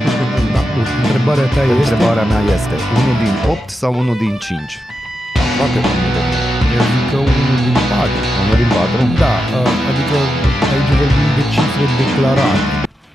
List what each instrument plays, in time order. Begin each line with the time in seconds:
Already playing: distorted electric guitar D3 A3 D4, lead electric guitar D5
0.06 picked electric bass B2, snare, closed hi-hat
0.37 picked electric bass A2, kick, closed hi-hat
0.55 picked electric bass F#2, kick, closed hi-hat
0.85 picked electric bass D2, distorted electric guitar D3 A3 D4, closed hi-hat
1.03 picked electric bass A2, distorted electric guitar D3 A3 D4, snare, closed hi-hat
1.34 picked electric bass B2, lead electric guitar D5, closed hi-hat
1.52 picked electric bass G1, distorted electric guitar G2 D3 G3, lead electric guitar B4, kick, closed hi-hat
1.70 lead electric guitar A4
1.82 picked electric bass D2, lead electric guitar E4, closed hi-hat
2.00 picked electric bass E2, lead electric guitar D5, snare, closed hi-hat
2.18 lead electric guitar B4
2.30 picked electric bass D2, lead electric guitar A4, kick, closed hi-hat
2.47 picked electric bass B1, lead electric guitar E4, kick, closed hi-hat
2.66 lead electric guitar D5
2.78 picked electric bass G1, distorted electric guitar G2 D3 G3, closed hi-hat
2.82 lead electric guitar B4
2.95 picked electric bass D2, distorted electric guitar G2 D3 G3, snare, closed hi-hat
2.99 lead electric guitar A4
3.15 lead electric guitar E4
3.26 picked electric bass E2, closed hi-hat
3.32 lead electric guitar E4, snare
3.43 kick, crash
3.94 lead electric guitar B4
4.27 lead electric guitar D5
4.42 lead electric guitar G5
4.59 lead electric guitar A5
4.90 lead electric guitar B5
5.06 lead electric guitar B5
5.35 picked electric bass E1, distorted electric guitar E2 B2 E3, kick, crash
5.66 picked electric bass E1, distorted electric guitar E2 B2, crash
5.83 picked electric bass B1, distorted electric guitar B2 F#3 B3, snare, crash
6.14 crash
6.32 crash
6.61 picked electric bass D2, distorted electric guitar D3 A3 D4, kick, crash
6.79 picked electric bass E1, distorted electric guitar E2 B2 E3, snare, crash
7.08 picked electric bass E1, distorted electric guitar E2 B2, crash
7.27 picked electric bass E1, distorted electric guitar E2 B2 E3, kick, crash
7.56 picked electric bass E1, distorted electric guitar E2 B2, crash
7.74 picked electric bass B1, distorted electric guitar B2 F#3 B3, snare, crash
8.05 crash
8.15 snare
8.23 crash
8.51 picked electric bass D2, distorted electric guitar D3 A3 D4, kick, crash
8.69 picked electric bass E1, distorted electric guitar E2 B2 E3, snare, crash
9.00 picked electric bass E1, distorted electric guitar E2 B2, crash
9.16 picked electric bass A1, distorted electric guitar A2 E3 A3, kick, crash
9.47 picked electric bass A1, distorted electric guitar A2 E3, crash
9.65 picked electric bass E2, distorted electric guitar E3 B3 E4, snare, crash
9.96 crash
10.05 snare
10.14 crash
10.43 picked electric bass G2, distorted electric guitar G3 D4 G4, kick, crash
10.61 picked electric bass D2, distorted electric guitar D3 A3 D4, snare, crash
10.92 picked electric bass C2, distorted electric guitar C3 G3 C4, kick, crash
11.09 picked electric bass A1, distorted electric guitar A2 E3 A3, kick, crash
11.40 picked electric bass A1, distorted electric guitar A2 E3, crash
11.57 picked electric bass E2, distorted electric guitar E3 B3 E4, snare, crash
11.88 crash
11.98 snare
12.06 snare
12.36 picked electric bass G2, distorted electric guitar G3 D4 G4, snare
12.45 snare
12.53 picked electric bass D2, distorted electric guitar D3 A3 D4, snare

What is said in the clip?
Da, bun. Întrebarea ta Întrebarea mea este, unul din 8 sau unul din 5? Aproape un român. este, eu zic că unul din patru. Unul din 4? Da, uh, adică aici vorbim de cifre declarate.